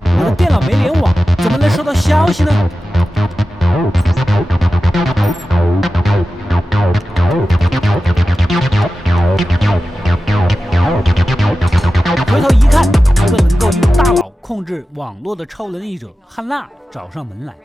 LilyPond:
<<
  \new Staff \with { instrumentName = "Synth drone" } { \time 4/4 \key f \minor \tempo 4 = 135 r1 | r1 | r1 | r1 |
r1 | r1 | r1 | <f f'>1 | }
  \new Staff \with { instrumentName = "Acid bass" } { \clef bass \time 4/4 \key f \minor f,16 f16 f,16 f,16 f,16 c16 aes,16 aes16 f,16 f,16 f,16 f,16 f16 c16 aes,16 aes16 | r16 f,16 f,16 g,16 f16 f,16 aes,16 e,16 r8 f,16 r16 aes,16 r16 aes,16 r16 | f,16 f16 f,16 f,16 f,16 c16 aes,16 aes16 f,16 f,16 f,16 f,16 f16 c16 aes,16 aes16 | r16 f,8 g,16 f16 f,16 aes,16 e,16 r8 f,16 r16 aes,16 f,16 aes,16 r16 |
f,16 f16 f,16 f,16 f,16 c16 aes,16 aes16 f,16 f,16 f,16 f,16 f16 c16 aes,16 aes16 | r16 f,8 g,16 f16 f,16 aes,16 e,16 r8 f,16 r16 aes,16 f,16 aes,16 r16 | f,16 f16 f,16 f,16 f,16 c16 aes,16 aes16 f,16 f,16 f,16 f,16 f16 c16 aes,16 aes16 | r16 f,8 g,16 f16 f,16 aes,16 e,16 r8 f,16 r16 aes,16 f,16 aes,16 r16 | }
  \new DrumStaff \with { instrumentName = "Drums" } \drummode { \time 4/4 r4 r4 r4 r4 | r4 r4 r4 r4 | r4 r4 r4 r4 | r4 r4 r4 r4 |
r4 r4 r4 r4 | r4 r4 r4 r4 | r4 r4 r4 r4 | <hh bd>16 hh16 hho16 hh16 <hh bd>16 hh16 hho16 hh16 <hh bd>16 hh16 hho16 hh16 <hh bd>16 hh16 hho16 hh16 | }
>>